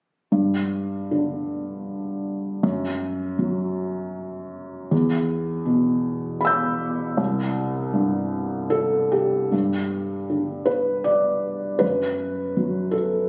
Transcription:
0.32 2.59 G2 soft
1.11 2.63 D3 soft
2.63 4.88 F#2 soft
3.39 4.91 F#3 soft
4.91 7.15 E2 medium
5.65 7.18 B2 soft
6.41 7.14 B5 soft
6.45 7.16 E6 soft
6.45 7.17 G6 soft
7.17 9.48 C2 medium
7.93 9.50 G2 soft
8.70 9.11 A4 medium
9.12 10.68 G4 soft
9.52 11.77 G2 soft
10.30 11.81 D3 soft
10.66 11.05 B4 medium
11.04 11.81 D5 medium
11.79 13.29 F#2 soft
11.79 12.93 B4 medium
12.57 13.29 F#3 soft
12.91 13.29 A4 medium

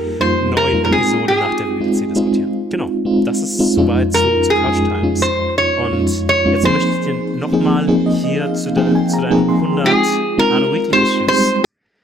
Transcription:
0.00 0.20 F2 medium
0.00 0.20 G3 medium
0.00 0.20 A#3 medium
0.00 0.21 D#4 medium
0.00 0.21 F4 medium
0.00 0.12 G4 medium
0.00 0.20 A#4 loud
0.20 0.68 F2 medium
0.20 0.68 G3 medium
0.20 0.68 A#3 medium
0.20 0.68 D#4 medium
0.20 0.69 F4 medium
0.20 0.56 C5 medium
0.57 0.83 A#4 medium
0.73 0.91 F2 medium
0.73 0.92 G3 medium
0.73 0.92 A#3 medium
0.73 0.90 D#4 medium
0.73 0.91 F4 medium
0.85 0.92 A#4 medium
0.91 1.71 G#3 medium
0.91 1.72 C4 medium
0.91 1.72 D#4 medium
0.91 1.72 F4 medium
0.91 1.27 G#4 medium
1.28 2.31 G#4 medium
1.80 2.13 G#3 medium
1.80 2.13 C4 medium
1.80 2.13 D#4 medium
1.80 2.13 F4 medium
2.16 2.96 G#3 medium
2.16 2.96 C4 medium
2.16 2.97 D#4 medium
2.16 2.97 F4 medium
3.05 3.54 G#3 medium
3.05 3.54 C4 medium
3.05 3.54 D#4 medium
3.05 3.54 F4 medium
3.59 3.76 G#3 medium
3.59 3.77 C4 medium
3.59 3.77 D#4 medium
3.59 3.77 F4 medium
3.77 4.57 F2 medium
3.77 4.57 G#3 medium
3.77 4.58 C#4 medium
3.77 4.58 D#4 medium
3.77 4.58 F4 medium
4.14 4.51 A#4 medium
4.50 5.23 G#4 medium
4.67 4.99 F2 medium
4.67 4.99 G#3 medium
4.67 4.99 C#4 medium
4.67 4.99 D#4 medium
4.67 4.99 F4 medium
5.02 5.82 F2 medium
5.02 5.83 G#3 medium
5.02 5.83 C#4 medium
5.02 5.83 D#4 medium
5.02 5.83 F4 medium
5.22 5.57 C5 medium
5.58 6.28 C#5 loud
5.92 6.40 F2 medium
5.92 6.40 G#3 medium
5.92 6.40 C#4 medium
5.92 6.40 D#4 medium
5.92 6.40 F4 medium
6.29 6.65 C#5 loud
6.45 6.63 F2 medium
6.45 6.63 G#3 medium
6.45 6.63 C#4 medium
6.45 6.63 D#4 medium
6.45 6.64 F4 medium
6.63 7.43 F3 medium
6.63 7.43 A#3 medium
6.63 7.43 C4 medium
6.63 7.44 D#4 medium
6.63 7.44 G#4 medium
6.63 9.10 C5 medium
7.52 7.84 F3 medium
7.52 7.85 A#3 medium
7.52 7.85 C4 medium
7.52 7.85 D#4 medium
7.52 7.85 G#4 medium
7.87 8.68 F3 medium
7.87 8.68 A#3 medium
7.87 8.68 C4 medium
7.87 8.68 D#4 medium
7.87 8.68 G#4 medium
8.06 8.23 D#5 medium
8.24 8.41 D#5 medium
8.41 8.75 F5 medium
8.76 9.25 F3 medium
8.76 9.25 A#3 medium
8.76 9.25 C4 medium
8.76 9.26 D#4 medium
8.76 9.26 G#4 medium
8.76 8.94 G5 medium
8.95 9.12 G#5 medium
9.13 9.47 A#5 medium
9.30 9.79 F3 medium
9.30 9.79 A#3 medium
9.30 9.79 C4 medium
9.30 9.79 D#4 medium
9.30 9.79 G#4 loud
9.49 9.82 C6 medium
9.83 10.32 G#3 medium
9.83 10.32 C4 medium
9.83 10.33 D#4 medium
9.83 10.33 F4 medium
9.83 10.40 G#4 loud
10.38 10.86 G#3 medium
10.38 10.86 C4 medium
10.38 10.86 D#4 medium
10.38 10.86 F4 medium
10.38 10.92 A#4 medium
10.91 11.24 G#3 medium
10.91 11.24 C4 medium
10.91 11.24 D#4 medium
10.91 11.24 G4 medium
10.91 11.27 C5 loud
11.27 11.34 G3 medium
11.27 11.65 C4 medium
11.27 11.65 D#4 medium
11.27 11.65 G4 medium
11.27 11.61 C5 loud
11.34 11.65 G#3 medium

